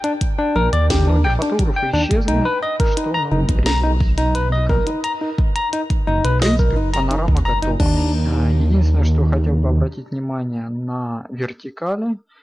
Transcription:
0.04 D4, closed hi-hat
0.21 kick, closed hi-hat
0.38 D4
0.56 A#1 A#4
0.73 D#2 D5, closed hi-hat
0.90 G4, kick, snare, closed hi-hat
1.07 D4
1.25 A#1 G5
1.42 D4, closed hi-hat
1.59 kick, closed hi-hat
1.76 G5
1.94 D#2 D4
2.11 kick, closed hi-hat
2.28 B1 D#4, closed hi-hat
2.45 B4
2.63 D#5
2.80 A#4, kick, closed hi-hat
2.97 D#4, closed hi-hat
3.14 A#5
3.31 F#1 D#4
3.49 B1, kick, closed hi-hat
3.66 A#5, snare, closed hi-hat
3.83 D#4
4.00 kick
4.18 D#4, closed hi-hat
4.35 B4, closed hi-hat
4.52 D#5
4.69 A#4, kick
4.87 D#4, closed hi-hat
5.04 A#5, closed hi-hat
5.21 D#4
5.38 kick
5.56 A#5, closed hi-hat
5.73 D#4, closed hi-hat
5.90 kick, closed hi-hat
6.07 F#1 D#4
6.25 B1 B4, closed hi-hat
6.42 D#5, snare, closed hi-hat
6.59 A#4, kick
6.76 F#1 D#4
6.94 A#5, closed hi-hat
7.11 D#4, closed hi-hat
7.28 D#2, kick
7.37 closed hi-hat
7.45 F#1 A#5
7.62 F#1 D#4, closed hi-hat
7.80 D#2 D4, kick, crash

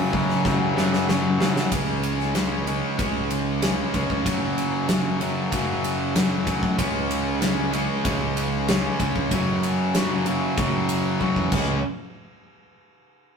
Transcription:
Already playing: F#2 C#3 F#3 C#4
0.13 F#2 C#3 F#3, kick
0.29 snare
0.44 F#2 C#3 F#3, kick, snare
0.75 F#2 C#3 F#3, snare
0.93 snare
1.08 F#2 C#3 F#3, snare
1.39 F#2 G#2 C#3 F#3, snare
1.56 snare
1.71 C#2 C#3 G#3 C#4, kick, ride
2.03 ride
2.19 snare
2.35 C#3 G#3 C#4, snare, ride
2.66 C#3 G#3 C#4, ride
2.98 C#2 C#3 G#3 C#4, kick, ride
3.31 ride
3.62 C#3 G#3 C#4, snare, ride
3.94 C#2 C#3 G#3 C#4, kick, ride
4.10 C#2, kick
4.25 F#2 C#3 F#3, kick, ride
4.58 ride
4.88 F#2 C#3 F#3, snare, ride
5.20 F#2 C#3 F#3, ride
5.51 F#2 C#3 F#3, kick, ride
5.84 ride
6.15 F#2 C#3 F#3, snare, ride
6.46 C#2 F#2 C#3 F#3, kick, ride
6.63 A2, kick
6.78 C#2 C#3 G#3 C#4, kick, ride
7.11 ride
7.41 C#3 G#3 C#4, snare, ride
7.72 C#3 G#3 C#4, ride
8.04 C#2 C#3 G#3 C#4, kick, ride
8.37 ride
8.68 C#3 G#3 C#4, snare, ride
9.00 C#2 C#3 G#3 C#4, kick, ride
9.16 C#2, kick
9.31 F#2 C#3 F#3, kick, ride
9.63 ride
9.95 F#2 C#3 F#3, snare, ride
10.26 F#2 C#3 F#3, ride
10.57 F#2 C#3 F#3, kick, ride
10.89 ride
11.21 F#2 C#3 F#3, kick
11.36 E2, kick
11.52 C#2 C#3 G#3 C#4, kick, crash

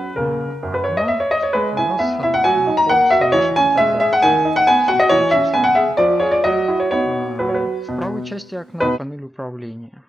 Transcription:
Already playing: B4
0.16 C#3 A#4
0.63 F#2
0.74 B4
0.84 C#5
0.97 D#5
1.08 E5
1.20 C#5
1.31 D#5
1.43 C#5
1.53 G#3 B4
1.77 E4 G#5
1.99 B3 E5
2.23 E4 E5
2.34 F#5
2.44 F#3 G#5
2.67 D#4
2.77 A#5
2.89 A#3 F#5
3.11 F#4 E5
3.21 D#5
3.32 E3 C#5
3.56 C#4 G#5
3.77 G#3 E5
4.00 G#4 E5
4.13 F#5
4.22 D#3 G#5
4.45 D#4
4.56 F#5
4.67 B3 G#5
4.88 F#4 F#5
5.00 D#5
5.09 E3 C#5
5.31 C#4 E5
5.54 B3 G#5
5.64 F#5
5.75 G#4 E5
5.97 F3 D5
6.20 F4 G#4 C#5
6.31 D5
6.44 F#3 D#5
6.68 E4 F#4
6.80 C#5
6.91 B3 D#4 F#4 C#5
7.39 F#3 B4
7.49 C#5
7.54 B4
7.88 B2
8.80 B2 D#4 B4

